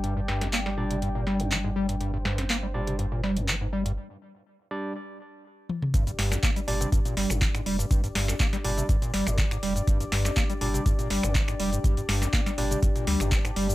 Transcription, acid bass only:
X:1
M:4/4
L:1/16
Q:1/4=122
K:Gm
V:1 name="Acid bass" clef=bass
G,, G,, G,, F,, B, G, B,, C, G,, B,, G, F,, G, _A,, G, G,, | G,, G,, G,, F,, B, G, B,, C, G,, B,, G, F,, G, _A,, G, G,, | z16 | G,, G,, G,, F,, B, G, B,, C, G,, B,, G, F,, G, _A,, G, G,, |
G,, G,, G,, F,, B, G, B,, C, G,, B,, G, F,, G, _A,, G, G,, | G,, G,, G,, F,, B, G, B,, C, G,, B,, G, F,, G, _A,, G, G,, | G,, G,, G,, F,, B, G, B,, C, G,, B,, G, F,, G, _A,, G, G,, |]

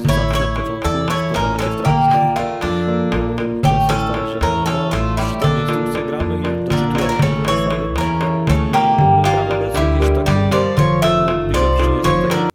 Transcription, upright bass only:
X:1
M:7/8
L:1/8
Q:1/4=118
K:none
V:1 name="Upright bass" clef=bass
A,,,3 E,,2 A,,,2 | _B,,,3 F,,2 B,,,2 | A,,,3 E,,2 A,,,2 | _B,,,3 F,,2 B,,,2 |
A,,,3 E,,2 D,, z | G,,,3 D,,2 G,,, z | F,,,3 C,,2 F,,, z |]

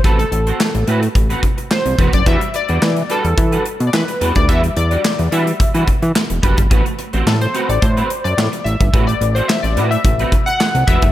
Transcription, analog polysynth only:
X:1
M:4/4
L:1/16
Q:1/4=108
K:Ador
V:1 name="Analog polysynth"
A A6 z4 z c3 d | e2 d4 A4 z3/2 d/2 B3 d | e2 d4 e4 z6 | z4 A c2 d c3 d3 e2- |
e d2 c e d2 e4 f3 e2 |]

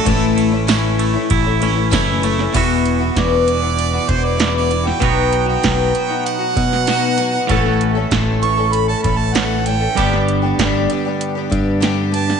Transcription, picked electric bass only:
X:1
M:4/4
L:1/8
Q:1/4=97
K:A
V:1 name="Picked electric bass" clef=bass
A,,,4 A,,,2 F,,,2 | [K:Edor] E,,,2 E,,,3 E,,,3 | B,,,2 B,,, z2 B,,3 | A,,,2 A,,,3 A,,,3 |
G,,,2 G,,, z2 G,,3 |]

